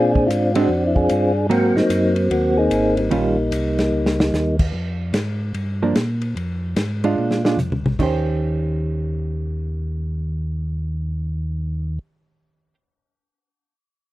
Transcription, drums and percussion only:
0.15 kick
0.30 hi-hat pedal, ride
0.55 ride
0.96 kick
1.09 hi-hat pedal, ride
1.51 ride
1.77 snare
1.90 hi-hat pedal, ride
2.16 ride
2.31 ride
2.71 hi-hat pedal, ride
2.97 ride
3.11 ride
3.52 hi-hat pedal, ride
3.79 snare, ride
4.06 snare
4.20 snare
4.34 snare, hi-hat pedal
4.59 kick, crash
5.14 snare, hi-hat pedal, ride
5.54 ride
5.96 snare, hi-hat pedal, ride
6.22 ride
6.37 ride
6.76 snare, hi-hat pedal, ride
7.04 ride
7.31 snare
7.45 snare
7.59 hi-hat pedal, mid tom
7.72 mid tom
7.86 mid tom
7.99 kick, crash

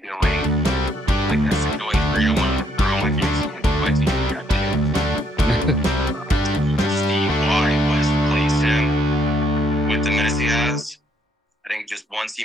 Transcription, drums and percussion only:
0.23 kick, ride
0.44 ride
0.65 snare, ride
0.87 ride
1.08 kick, ride
1.29 ride
1.51 snare, ride
1.73 ride
1.94 kick, ride
2.15 ride
2.36 snare, ride
2.58 ride
2.79 kick, ride
3.00 ride
3.11 snare
3.22 snare, ride
3.43 ride
3.64 kick, ride
3.86 ride
4.07 snare, ride
4.29 ride
4.50 kick, ride
4.73 ride
4.84 snare
4.95 snare, ride
5.18 ride
5.39 kick, ride
5.61 ride
5.84 snare, ride
6.07 ride
6.30 kick, ride
6.55 ride
6.78 snare, ride
7.03 ride

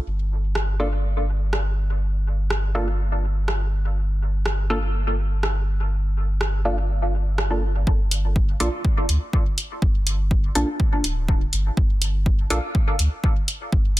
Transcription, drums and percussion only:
0.55 cross-stick
1.53 cross-stick
2.50 cross-stick
3.48 cross-stick
4.46 cross-stick
5.43 cross-stick
6.41 cross-stick
7.38 cross-stick
7.87 kick
8.11 closed hi-hat
8.36 kick
8.60 closed hi-hat
8.85 kick
9.09 closed hi-hat
9.33 kick
9.58 closed hi-hat
9.82 kick
10.07 closed hi-hat
10.31 kick
10.55 closed hi-hat
10.80 kick
11.04 closed hi-hat
11.28 kick
11.53 closed hi-hat
11.77 kick
12.02 closed hi-hat
12.26 kick
12.50 closed hi-hat
12.75 kick
12.99 closed hi-hat
13.24 kick
13.48 closed hi-hat
13.72 kick

